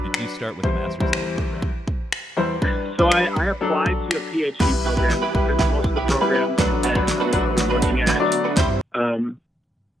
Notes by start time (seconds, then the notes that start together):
Already playing: F#3 D4 B4
0.14 finger snap
0.63 E2 G3 E4 C5, kick
1.00 E2 G3 E4 C5, kick
1.13 finger snap
1.38 kick
1.62 kick
1.88 kick
2.12 finger snap
2.37 E2 G3 E4 C5
2.62 G3 D4 B4, kick
2.99 G3 D4 B4, kick
3.12 finger snap
3.36 kick
3.61 F#3 D4 A4
3.86 kick
4.11 finger snap
4.60 E2 E3 G3 B3 E4 G4 B4, kick, snare, crash
4.72 B1, muted clean electric guitar stroke
4.85 B3 E4 G4 B4
4.97 G3 B3 E4 G4 B4, kick
5.09 muted clean electric guitar stroke, snare
5.22 B3 E4 G4 B4
5.34 B1 G3 B3 E4 G4 B4, kick
5.47 muted clean electric guitar stroke
5.59 B3 E4 G4 B4, kick, snare
5.71 muted clean electric guitar stroke
5.84 muted clean electric guitar stroke, kick
5.96 B3 E4 G4 B4
6.09 muted clean electric guitar stroke, snare
6.21 G3 B3 E4 G4 B4
6.33 B3 E4 G4 B4
6.46 muted clean electric guitar stroke
6.58 D2 D3 F#3 A3 B3 D4 F#4 B4, kick, snare, closed hi-hat
6.70 A1, muted clean electric guitar stroke
6.83 A3 D4 F#4 B4, closed hi-hat
6.95 F#3 A3 D4 F#4 B4, kick
7.08 muted clean electric guitar stroke, snare, closed hi-hat
7.20 A3 D4 F#4 B4
7.32 A1 F#3 A3 D4 F#4 B4, kick, closed hi-hat
7.45 muted clean electric guitar stroke
7.57 muted clean electric guitar stroke, snare, closed hi-hat
7.70 A3 D4 F#4 B4
7.82 A3 D4 F#4 B4, kick, closed hi-hat
7.95 muted clean electric guitar stroke
8.07 A3 D4 F#4 B4, snare, closed hi-hat
8.19 F#3 D4 D5, muted clean electric guitar stroke
8.32 muted clean electric guitar stroke, closed hi-hat
8.44 A3 D4 F#4 B4
8.57 E2 G3 C4 E4 G4 C5, kick, snare, closed hi-hat
8.69 G2, muted clean electric guitar stroke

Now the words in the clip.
did you start with a master's level program? So I, I applied to a PhD program because most of the programs that I, were, I was looking at um,